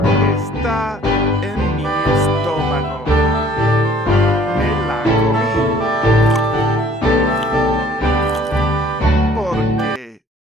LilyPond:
<<
  \new Staff \with { instrumentName = "Bandoneon" } { \time 4/4 \key g \major \tempo 4 = 120 << { r2 r8 b'8 c''8 d''8~ | d''8 e''8 fis''8 e''8 d''8 e''8 d''8 c''8 | b'8 c''32 d''32 c''16 d''4 r8 cis''4 d''8~ | d''4 fis''8 e''8 d''8 e''8 d''8 c''8 |
b'4 d''4 r4 fis''8 g''8 | } \\ { r2. r8 <g' b'>8~ | <g' b'>4. r8 <g' a'>2 | <d' f'>4 <f' b'>4 r8 <e' a'>4 <g' a'>8~ | <g' a'>4. r8 <g' a'>2 |
<d' g'>4 <g' b'>4 r4. <b' d''>8 | } >> }
  \new Staff \with { instrumentName = "String section" } { \time 4/4 \key g \major <d' g' b'>8 r8 <d' g' b'>8 r8 <d' g' b'>8 r8 <d' g' b'>8 r8 | <d' g' b'>8 r8 <d' g' b'>8 r8 <d' g' a'>8 r8 <d' g' a'>8 r8 | <b f' g'>8 r8 <b f' g'>8 r8 <cis' e' a'>8 r8 <cis' e' a'>8 r8 | <d' g' a'>8 r8 <d' g' a'>8 r8 <b g' a'>8 r8 <b g' a'>8 r8 |
<b d' g'>8 r8 <b d' g'>8 r8 <a d' fis'>8 r8 <a d' fis'>8 r8 | }
  \new Staff \with { instrumentName = "Grand piano" } { \clef bass \time 4/4 \key g \major <g,, g, d g b g'>8 r8 <d, d g b g'>8 r8 <g,, g, d g b g'>8 r8 <d, d g b g'>8 r8 | <g,, g, d g b g'>8 r8 <d, d g b g'>8 r8 <d, d g a g'>8 r8 <a,, a, d g a g'>8 r8 | <g,, g, d g b f'>8 r8 <d, d g b f'>8 r8 <a,, a, cis e a e'>8 r8 <e,, e, cis e a e'>8 r8 | <a,, a, d g a g'>8 r8 <a,, a, d g a g'>8 r8 <b,, b, d a b g'>8 r8 <b,, b, d a b g'>8 r8 |
<d, d g b g'>8 r8 <d, d g b g'>8 r8 <d, d fis a fis'>8 r8 <a,, a, d fis a fis'>8 r8 | }
  \new Staff \with { instrumentName = "Upright bass" } { \clef bass \time 4/4 \key g \major g,,8 r8 d,8 r8 g,,8 r8 d,8 r8 | g,,8 r8 d,8 r8 d,8 r8 a,,8 r8 | g,,8 r8 d,8 r8 a,,8 r8 e,,8 r8 | a,,8 r8 a,,8 r8 b,,8 r8 b,,8 r8 |
d,8 r8 d,8 r8 d,8 r8 a,,8 r8 | }
>>